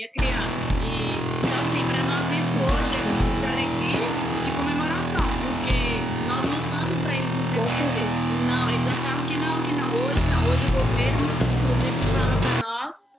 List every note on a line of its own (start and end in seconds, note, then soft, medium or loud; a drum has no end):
0.18 1.42 E2 medium
0.18 1.42 B2 medium
0.18 1.45 E3 medium
0.18 kick loud
0.18 open hi-hat soft
0.40 snare soft
0.70 kick medium
0.81 open hi-hat soft
1.43 2.67 E2 medium
1.43 2.68 B2 medium
1.43 2.70 E3 medium
1.43 snare loud
1.43 open hi-hat medium
2.06 open hi-hat medium
2.67 3.93 E2 medium
2.67 3.93 B2 medium
2.67 3.95 E3 medium
2.67 kick loud
2.67 open hi-hat soft
3.20 kick medium
3.32 open hi-hat soft
3.93 5.18 E2 medium
3.93 5.18 B2 medium
3.93 5.20 E3 medium
3.93 snare loud
3.93 open hi-hat soft
4.56 open hi-hat soft
5.18 6.43 E2 medium
5.18 6.43 B2 medium
5.18 6.46 E3 medium
5.18 kick loud
5.18 open hi-hat soft
5.40 snare soft
5.70 kick medium
5.81 open hi-hat soft
6.43 7.66 E2 medium
6.43 7.67 B2 medium
6.43 7.69 E3 medium
6.43 snare loud
6.43 open hi-hat medium
7.06 open hi-hat medium
7.67 8.90 E2 medium
7.67 8.91 B2 medium
7.67 8.92 E3 medium
8.91 10.14 E2 medium
8.91 10.16 B2 medium
8.91 10.16 E3 medium
10.16 10.55 E1 loud
10.16 12.45 E2 medium
10.16 12.40 B2 medium
10.16 12.42 E3 loud
10.16 kick loud
10.16 crash loud
10.57 ride medium
10.68 kick medium
10.78 11.16 A1 medium
10.78 ride loud
11.19 ride medium
11.40 11.78 B1 loud
11.40 snare loud
11.40 ride loud
11.80 ride medium
12.01 12.39 G1 medium
12.01 ride loud
12.42 12.61 E2 medium
12.42 12.61 B2 medium
12.42 12.61 E3 medium
12.42 snare soft
12.42 ride medium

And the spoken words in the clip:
e a criança. E, então, assim, para nós isso hoje é de alegria e de comemoração, porque nós lutamos para eles nos reconhecerem. Não, eles achavam que não, que não. Hoje não. Hoje o governo, inclusive, fala para nós,